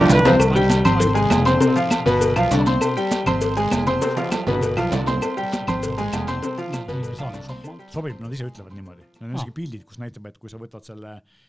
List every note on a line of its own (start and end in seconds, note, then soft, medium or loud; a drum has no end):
0.00 0.20 D3 medium
0.00 0.11 F3 medium
0.00 0.20 D4 medium
0.00 0.20 F4 medium
0.09 0.37 C2 loud
0.09 0.33 B3 medium
0.09 0.32 B4 medium
0.09 cowbell medium
0.09 low conga medium
0.09 low timbale loud
0.09 short guiro medium
0.09 maracas medium
0.19 low conga medium
0.25 0.38 C3 loud
0.25 0.34 F3 medium
0.25 0.38 C4 loud
0.25 0.38 C5 loud
0.25 low bongo loud
0.25 low timbale medium
0.25 short guiro medium
0.25 maracas soft
0.29 low conga medium
0.39 0.82 C2 loud
0.39 cowbell loud
0.39 high conga soft
0.39 low agogo loud
0.39 long guiro medium
0.39 claves medium
0.39 maracas medium
0.55 0.80 G3 medium
0.55 0.80 G4 medium
0.55 0.80 G5 medium
0.55 high conga soft
0.55 maracas soft
0.70 cowbell medium
0.70 high conga loud
0.70 low timbale medium
0.70 low agogo medium
0.70 short guiro medium
0.70 maracas medium
0.85 1.27 G#1 loud
0.85 1.10 C4 medium
0.85 1.10 C5 medium
0.85 1.10 C6 medium
0.85 cowbell medium
0.85 high conga soft
0.85 low conga medium
0.85 low agogo loud
0.85 short guiro medium
0.85 claves medium
0.85 maracas soft
1.00 cowbell loud
1.00 high conga soft
1.00 low conga medium
1.00 long guiro medium
1.00 maracas medium
1.14 1.40 G#3 medium
1.14 1.40 G#4 medium
1.14 1.40 G#5 medium
1.14 cowbell medium
1.14 high conga soft
1.14 maracas soft
1.30 1.57 F1 loud
1.30 cowbell medium
1.30 high conga medium
1.30 low timbale medium
1.30 low agogo loud
1.30 short guiro medium
1.30 claves medium
1.30 maracas medium
1.45 1.58 C4 medium
1.45 1.58 C5 medium
1.45 1.58 C6 medium
1.45 cowbell medium
1.45 low agogo medium
1.45 short guiro medium
1.45 maracas soft
1.60 1.73 C3 medium
1.60 1.73 C4 medium
1.60 1.73 C5 medium
1.60 cowbell loud
1.60 high conga soft
1.60 long guiro medium
1.60 maracas medium
1.76 2.01 F3 medium
1.76 2.01 F4 medium
1.76 2.01 F5 medium
1.76 cowbell medium
1.76 high conga soft
1.76 low agogo medium
1.76 maracas soft
1.90 cowbell medium
1.90 high conga loud
1.90 low timbale medium
1.90 low agogo loud
1.90 short guiro medium
1.90 claves medium
1.90 maracas medium
2.05 2.34 G1 medium
2.05 2.31 B2 medium
2.05 2.31 B3 medium
2.05 2.31 B4 medium
2.05 high conga soft
2.05 short guiro medium
2.05 maracas soft
2.21 cowbell loud
2.21 high conga soft
2.21 low agogo medium
2.21 long guiro medium
2.21 maracas medium
2.36 2.50 B1 medium
2.36 2.49 F3 medium
2.36 2.49 F4 medium
2.36 2.49 F5 medium
2.36 cowbell medium
2.36 high conga soft
2.36 low agogo loud
2.36 claves medium
2.36 maracas soft
2.51 2.78 C2 loud
2.51 2.64 D3 medium
2.51 2.64 D4 medium
2.51 2.64 D5 medium
2.51 cowbell medium
2.51 high conga soft
2.51 low timbale medium
2.51 short guiro medium
2.51 maracas medium
2.66 2.91 C4 medium
2.66 2.91 C5 medium
2.66 2.91 C6 medium
2.66 high conga medium
2.66 short guiro medium
2.66 maracas soft
2.81 cowbell loud
2.81 high conga soft
2.81 low agogo loud
2.81 long guiro medium
2.81 claves medium
2.81 maracas medium
2.96 3.21 G3 medium
2.96 3.21 G4 medium
2.96 3.21 G5 medium
2.96 high conga soft
2.96 maracas soft
3.11 cowbell medium
3.11 high conga loud
3.11 low timbale medium
3.11 low agogo medium
3.11 short guiro medium
3.11 maracas medium
3.26 3.69 G#1 medium
3.26 3.52 C4 medium
3.26 3.52 C5 medium
3.26 3.52 C6 medium
3.26 cowbell medium
3.26 high conga soft
3.26 low conga medium
3.26 low agogo loud
3.26 short guiro medium
3.26 claves medium
3.26 maracas soft
3.41 cowbell loud
3.41 high conga soft
3.41 long guiro medium
3.41 maracas medium
3.57 3.82 G#3 medium
3.57 3.82 G#4 medium
3.57 3.82 G#5 medium
3.57 cowbell medium
3.57 high conga soft
3.57 maracas soft
3.71 3.98 F1 medium
3.71 cowbell medium
3.71 high conga medium
3.71 low timbale medium
3.71 low agogo loud
3.71 short guiro medium
3.71 claves medium
3.71 maracas medium
3.87 3.99 C4 medium
3.87 3.99 C5 medium
3.87 4.00 C6 medium
3.87 cowbell medium
3.87 high conga medium
3.87 low agogo medium
3.87 short guiro medium
3.87 maracas soft
4.01 4.14 C3 medium
4.01 4.14 C4 medium
4.01 4.15 C5 medium
4.01 cowbell loud
4.01 high conga soft
4.01 high timbale medium
4.01 long guiro medium
4.01 maracas medium
4.16 4.41 F3 medium
4.16 4.42 F4 medium
4.16 4.42 F5 medium
4.16 cowbell medium
4.16 high conga soft
4.16 high timbale loud
4.16 low agogo medium
4.16 maracas soft
4.31 cowbell medium
4.31 high conga loud
4.31 low timbale medium
4.31 low agogo loud
4.31 short guiro medium
4.31 claves medium
4.31 maracas medium
4.47 4.75 G1 medium
4.47 4.72 B2 medium
4.47 4.73 B3 medium
4.47 4.73 B4 medium
4.47 high conga soft
4.47 high timbale loud
4.47 short guiro medium
4.47 maracas soft
4.61 cowbell loud
4.61 high conga soft
4.61 low agogo medium
4.61 long guiro medium
4.61 maracas medium
4.77 4.91 B1 medium
4.77 4.90 F3 medium
4.77 4.90 F4 medium
4.77 4.90 F5 medium
4.77 cowbell medium
4.77 high conga soft
4.77 low timbale medium
4.77 low agogo loud
4.77 claves medium
4.77 maracas soft
4.92 5.19 C2 loud
4.92 5.05 D3 medium
4.92 5.05 D4 medium
4.92 5.05 D5 medium
4.92 cowbell medium
4.92 high conga soft
4.92 low timbale medium
4.92 short guiro medium
4.92 maracas medium
5.06 5.32 C4 medium
5.06 5.32 C5 medium
5.06 5.32 C6 medium
5.06 high conga medium
5.06 low timbale loud
5.06 short guiro medium
5.06 maracas soft
5.21 cowbell loud
5.21 high conga soft
5.21 low agogo loud
5.21 long guiro medium
5.21 claves medium
5.21 maracas medium
5.37 5.62 G3 medium
5.37 5.62 G4 medium
5.37 5.62 G5 medium
5.37 high conga soft
5.37 maracas soft
5.52 cowbell medium
5.52 high conga loud
5.52 low timbale medium
5.52 low agogo medium
5.52 short guiro medium
5.52 maracas medium
5.67 6.10 G#1 medium
5.67 5.93 C4 medium
5.67 5.93 C5 medium
5.67 5.93 C6 medium
5.67 cowbell medium
5.67 high conga soft
5.67 low conga medium
5.67 low agogo loud
5.67 short guiro medium
5.67 claves medium
5.67 maracas soft
5.82 cowbell loud
5.82 high conga soft
5.82 long guiro medium
5.82 maracas medium
5.98 6.23 G#3 medium
5.98 6.23 G#4 medium
5.98 6.23 G#5 medium
5.98 cowbell medium
5.98 high conga soft
5.98 maracas soft
6.12 6.40 F1 loud
6.12 cowbell medium
6.12 high conga medium
6.12 low timbale medium
6.12 low agogo loud
6.12 short guiro medium
6.12 claves medium
6.12 maracas medium
6.27 6.40 C4 medium
6.27 6.41 C5 medium
6.27 6.41 C6 medium
6.27 cowbell medium
6.27 high conga medium
6.27 low agogo medium
6.27 short guiro medium
6.27 maracas soft
6.42 6.56 C3 medium
6.42 6.56 C4 medium
6.42 6.56 C5 medium
6.42 cowbell loud
6.42 high conga soft
6.42 long guiro medium
6.42 maracas medium
6.58 6.83 F3 medium
6.58 6.83 F4 medium
6.58 6.84 F5 medium
6.58 cowbell medium
6.58 high conga soft
6.58 low agogo medium
6.58 maracas soft
6.73 cowbell medium
6.73 high conga medium
6.73 low timbale medium
6.73 low agogo loud
6.73 short guiro medium
6.73 claves medium
6.73 maracas medium
6.88 7.17 G1 loud
6.88 7.13 B2 medium
6.88 7.13 B3 medium
6.88 7.14 B4 loud
6.88 high conga soft
6.88 short guiro medium
6.88 maracas soft
7.03 cowbell loud
7.03 high conga soft
7.03 low agogo medium
7.03 long guiro medium
7.03 maracas medium
7.18 7.33 B1 medium
7.18 7.31 F3 medium
7.18 7.31 F4 medium
7.18 7.31 F5 medium
7.18 cowbell medium
7.18 high conga soft
7.18 low agogo loud
7.18 claves medium
7.18 maracas soft
7.33 7.61 C2 loud
7.33 7.46 D3 medium
7.33 7.46 D4 medium
7.33 7.46 D5 medium
7.33 cowbell medium
7.33 high conga soft
7.33 low timbale medium
7.33 short guiro medium
7.33 maracas medium
7.49 7.74 C4 medium
7.49 7.74 C5 medium
7.49 7.74 C6 medium
7.49 high conga medium
7.49 short guiro medium
7.49 maracas soft
7.64 cowbell loud
7.64 high conga soft
7.64 low agogo loud
7.64 long guiro medium
7.64 claves medium
7.64 maracas medium
7.79 8.04 G3 medium
7.79 8.04 G4 medium
7.79 8.04 G5 medium
7.79 high conga soft
7.79 maracas soft
7.94 cowbell medium
7.94 high conga loud
7.94 low timbale medium
7.94 low agogo medium
7.94 short guiro medium
7.94 maracas medium
8.09 8.52 G#1 loud
8.09 8.34 C4 medium
8.09 8.34 C5 medium
8.09 8.35 C6 medium
8.09 cowbell medium
8.09 high conga soft
8.09 low conga medium
8.09 low agogo loud
8.09 short guiro medium
8.09 claves medium
8.09 maracas soft
8.24 cowbell loud
8.24 high conga soft
8.24 low conga medium
8.24 long guiro medium
8.24 maracas medium
8.39 8.65 G#3 medium
8.39 8.65 G#4 medium
8.39 8.65 G#5 medium
8.39 cowbell medium
8.39 high conga soft
8.39 maracas soft
8.55 8.82 F1 loud
8.55 cowbell medium
8.55 high conga medium
8.55 low timbale medium
8.55 low agogo loud
8.55 short guiro medium
8.55 claves medium
8.55 maracas medium
8.70 8.83 C4 medium
8.70 8.83 C5 medium
8.70 8.83 C6 medium
8.70 cowbell medium
8.70 high conga medium
8.70 low agogo medium
8.70 short guiro medium
8.70 maracas soft
8.85 8.98 C3 medium
8.85 8.98 C4 medium
8.85 8.98 C5 medium
8.85 cowbell loud
8.85 high conga soft
8.85 long guiro medium
8.85 maracas medium
9.00 9.25 F3 medium
9.00 9.25 F4 medium
9.00 9.25 F5 medium
9.00 cowbell medium
9.00 high conga soft
9.00 low agogo medium
9.00 maracas soft
9.15 cowbell medium
9.15 high bongo medium
9.15 high conga medium
9.15 low timbale medium
9.15 low agogo loud
9.15 short guiro medium
9.15 claves medium
9.15 maracas medium
9.30 9.73 G1 medium
9.30 9.55 B2 medium
9.30 9.55 B3 medium
9.30 9.56 B4 medium
9.30 high bongo medium
9.30 high conga soft
9.30 short guiro medium
9.30 maracas soft
9.45 cowbell loud
9.45 low bongo loud
9.45 high conga soft
9.45 high timbale loud
9.45 low agogo medium
9.45 long guiro medium
9.45 maracas medium
9.56 high timbale medium
9.56 maracas soft
9.61 9.74 F3 medium
9.61 9.74 F4 medium
9.61 9.74 F5 medium
9.61 cowbell medium
9.61 low bongo medium
9.61 high conga soft
9.61 low agogo loud
9.61 claves medium
9.75 10.03 G1 loud
9.75 9.89 D3 medium
9.75 9.89 D4 medium
9.75 9.89 D5 medium
9.75 cowbell medium
9.75 high conga soft
9.75 short guiro medium
9.75 maracas medium
9.91 10.04 B3 medium
9.91 10.04 B4 medium
9.91 10.04 B5 medium
9.91 low bongo medium
9.91 high conga medium
9.91 short guiro medium
9.91 maracas soft
9.97 low timbale loud